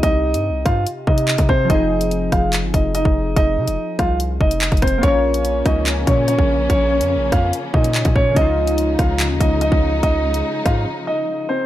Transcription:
<<
  \new Staff \with { instrumentName = "Grand piano" } { \time 4/4 \key bes \dorian \tempo 4 = 144 <ees' ees''>4. <f' f''>8 r8 <ees' ees''>4 <c' c''>8 | <ees' ees''>4. <f' f''>8 r8 <ees' ees''>8 <ees' ees''>4 | <ees' ees''>4. <f' f''>8 r8 <ees' ees''>4 <c' c''>8 | <des' des''>4. <ees' ees''>8 r8 <des' des''>8 <des' des''>4 |
<des' des''>4. <f' f''>8 r8 <ees' ees''>4 <des' des''>8 | <ees' ees''>4. <f' f''>8 r8 <ees' ees''>8 <ees' ees''>4 | <ees' ees''>4. <f' f''>8 r8 <ees' ees''>4 <c' c''>8 | }
  \new Staff \with { instrumentName = "Synth keys" } { \time 4/4 \key bes \dorian <c c' ees' g'>1 | <f c' ees' aes'>1~ | <f c' ees' aes'>1 | <bes f' bes' des''>1~ |
<bes f' bes' des''>1 | <des des' ees' f'>1~ | <des des' ees' f'>1 | }
  \new Staff \with { instrumentName = "String section" } { \clef bass \time 4/4 \key bes \dorian << { r1 | r1 | r1 | <des bes des'>1~ |
<des bes des'>1 | <des aes ees'>1~ | <des aes ees'>1 | } \\ { r1 | r1 | r1 | f1~ |
f1~ | f1~ | f1 | } >> }
  \new Staff \with { instrumentName = "808-style bass" } { \clef bass \time 4/4 \key bes \dorian c,8. g,16. c,16. g,8 r8 c8. c8. | f,,4. f,,8. g,,16 f,,8. f,,8. | f,,8 c16 f,,16 r8 c,4 f,,8. f,,8. | bes,,4. des,4 bes,8. bes,,8. |
bes,,8. f,16. bes,,16. f,8 r8 bes,8. bes,8. | des,4. des,8. ees,16 des,8. des,8. | des,4 r8 aes,8 r2 | }
  \new DrumStaff \with { instrumentName = "Drums" } \drummode { \time 4/4 <hh bd>8. hh16 r8 <hh bd ss>8 hh8 bd16 hh16 hc16 <hh bd>16 bd8 | <hh bd>8. hh16 hh8 <hh bd ss>8 <hc hh>8 <hh bd>8 hh16 bd8. | <hh bd>8. hh16 r8 <hh bd ss>8 hh8 bd16 hh16 hc16 <hh bd>32 hh32 <hh bd ss>32 hh16. | <hh bd>8. hh16 hh8 <hh bd ss>8 <hc hh>8 <hh bd>8 hh16 bd8. |
<hh bd>8. hh16 r8 <hh bd ss>8 hh8 bd16 hh16 hc16 <hh bd>16 bd8 | <hh bd>8. hh16 hh8 <hh bd ss>8 <hc hh>8 <hh bd>8 hh16 bd8. | <hh bd>8. hh16 r8 <hh bd ss>8 r4 r4 | }
>>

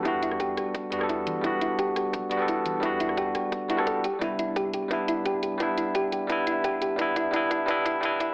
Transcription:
<<
  \new Staff \with { instrumentName = "Synth arpeggio sound" } { \time 4/4 \key e \minor \tempo 4 = 173 e'8 e'8 g'8 g'8 r4 e'8 e8 | e'8 e'8 g'8 g'8 r4 e'8 e8 | e'8 e'8 g'8 g'8 r8 e'8 a'8 g'8 | e'8 e'8 g'8 g'8 e'8 e'8 g'8 g'8 |
e'8 e'8 g'8 g'8 e'8 e'8 g'8 g'8 | e'8 e'8 e'8 e'8 e'8 e'8 e'8 e'8 | }
  \new Staff \with { instrumentName = "Tine electric piano" } { \time 4/4 \key e \minor <g b d' fis'>2~ <g b d' fis'>8 <g b d' fis'>16 <g b d' a'>4~ <g b d' a'>16 | <g b d' fis'>2~ <g b d' fis'>8 <g b d' fis'>16 <g b d' a'>4~ <g b d' a'>16 | <g b d' fis'>2~ <g b d' fis'>8 <g b d' fis'>16 <g b d' a'>8. r8 | <g b d' e'>2 <g b d' e'>2 |
<g b d' e'>2 <g b d' e'>2 | <g b d' e'>4 <g b d' e'>4 <g b d' e'>4 <g b d' e'>4 | }
  \new Staff \with { instrumentName = "Sub bass" } { \clef bass \time 4/4 \key e \minor e,,16 e,4~ e,16 e,,16 r8. e,4 g,,8 | e,,4. e,,16 r16 b,,16 r16 e,,4.~ | e,,16 e,4~ e,16 e,,16 r8. e,,4 r8 | c,4. c,16 r16 g,,16 r16 c,4.~ |
c,16 g,,4~ g,,16 c,16 r8. g,,4 e,8 | c,4. c,16 r16 g,,16 r16 c,4. | }
  \new DrumStaff \with { instrumentName = "Drums" } \drummode { \time 4/4 <hh bd>8 hh16 ss16 <hh bd>8 <hh ss>8 <hh bd>8 hh16 ss16 <hh bd>8 hh8 | <hh bd>8 hh8 <hh bd>8 <hh ss>8 <hh bd>8 hh8 <hh bd>8 hh8 | <hh bd>8 hh16 ss16 <hh bd>8 <hh ss>8 <hh bd>8 hh16 ss16 <hh bd>8 hh8 | <hh bd>8 hh8 <hh bd>8 hh8 <hh bd>8 hh8 <hh bd>8 hh8 |
<hh bd>8 hh8 <hh bd>8 hh8 <hh bd>8 hh8 <hh bd>8 hh8 | <hh bd>8 <hh bd>8 <hh bd>8 <hh bd>8 <hh bd>8 <hh bd>8 <hh bd>8 <hh bd>8 | }
>>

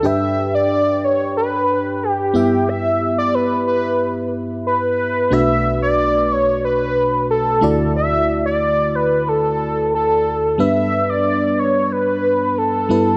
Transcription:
<<
  \new Staff \with { instrumentName = "Analog synth lead" } { \time 4/4 \key g \lydian \tempo 4 = 91 e''8. d''8. cis''8 b'4 g'4 | e''8. d''16 b'8 b'4 r8 b'4 | e''8. d''8. cis''8 b'4 a'4 | e''8. d''8. b'8 a'4 a'4 |
e''8. d''8. cis''8 b'4 a'4 | }
  \new Staff \with { instrumentName = "FM electric piano" } { \time 4/4 \key g \lydian <g, d' g' b' g''>2.~ <g, d' g' b' g''>8 <g, b e' g' e''>8~ | <g, b e' g' e''>2.~ <g, b e' g' e''>8 r8 | <b,, b, a d' fis' b'>2.~ <b,, b, a d' fis' b'>8 <d, d a e' fis' d''>8~ | <d, d a e' fis' d''>2.~ <d, d a e' fis' d''>8 r8 |
<g, g b d' b'>2.~ <g, g b d' b'>8 <g, g b e' b'>8 | }
>>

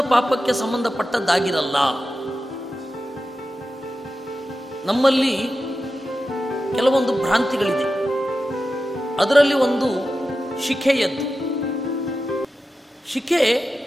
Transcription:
<<
  \new Staff \with { instrumentName = "Flugelhorn" } { \time 7/4 \key a \minor \tempo 4 = 135 r1. r4 | r1. r8 c''8 | a'4 b'4 c''4 d''4 c''4 b'4 a'4 | g'4 f'2 r2. r8 c''8 | }
  \new Staff \with { instrumentName = "Harp" } { \time 7/4 \key a \minor b8 g'8 b8 g'8 c'8 g'8 c'8 a'8 c'8 g'8 c'8 e'8 c'8 a'8 | c'8 a'8 c'8 a'8 c'8 a'8 c'8 a'8 c'8 a'8 c'8 e'8 c'8 f'8 | b8 g'8 b8 g'8 b8 g'8 c'8 g'8 c'8 a'8 c'8 g'8 b8 a'8 | c'8 a'8 c'8 a'8 c'8 a'8 c'8 a'8 d'8 e'8 c'8 e'8 c'8 g'8 | }
>>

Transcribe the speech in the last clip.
ಪಾಪಕ್ಕೆ ಸಂಬಂಧಪಟ್ಟದ್ದಾಗಿರಲ್ಲ. ನಮ್ಮಲ್ಲಿ ಕೆಲವೊಂದು ಭ್ರಾಂತಿಗಳಿದೆ. ಅದರಲ್ಲಿ ಒಂದು ಶಿಖೆಯದ್ದು. ಶಿಖೆ